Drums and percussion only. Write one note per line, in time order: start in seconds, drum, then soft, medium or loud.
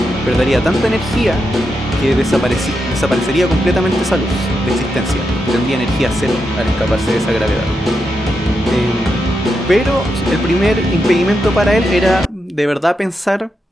0.35 kick loud
0.35 crash medium
0.54 kick loud
0.74 snare loud
0.74 crash medium
1.13 kick loud
1.13 crash medium
1.33 kick medium
1.53 snare loud
1.53 crash medium
1.92 kick loud
1.92 crash medium
2.12 kick loud
2.32 snare loud
2.32 crash medium
2.51 kick loud
2.51 crash loud
2.71 crash medium
2.91 kick medium
3.12 snare loud
3.12 crash medium
3.51 kick loud
3.51 crash medium
3.71 kick medium
3.92 snare loud
3.92 crash medium
4.30 kick loud
4.30 crash medium
4.50 kick medium
4.70 snare loud
4.70 crash medium
5.09 kick loud
5.09 crash medium
5.29 kick medium
5.48 snare loud
5.48 crash medium
5.88 kick loud
5.88 crash soft
6.08 kick medium
6.28 snare loud
6.28 crash medium
6.68 kick loud
6.68 crash medium
6.88 kick loud
7.07 snare loud
7.07 crash medium
7.48 kick loud
7.48 crash medium
7.67 kick medium
7.86 snare loud
7.86 crash medium
8.26 kick loud
8.26 crash medium
8.46 kick medium
8.66 snare loud
8.66 crash medium
9.06 kick loud
9.06 crash medium
9.26 kick medium
9.45 snare loud
9.45 crash medium
9.85 kick loud
9.85 crash soft
10.05 kick loud
10.26 snare loud
10.26 crash medium
10.65 kick loud
10.65 crash medium
10.84 kick medium
11.04 snare loud
11.04 crash medium
11.44 kick loud
11.44 crash medium
11.64 kick loud
11.84 snare medium
12.04 snare medium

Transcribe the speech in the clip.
perdería tanta energía que desaparece- desaparecería completamente esa luz de existencia, porque tendría energía cero al escaparse de esa gravedad. Em, pero el primer impedimento para él era de verdad pensar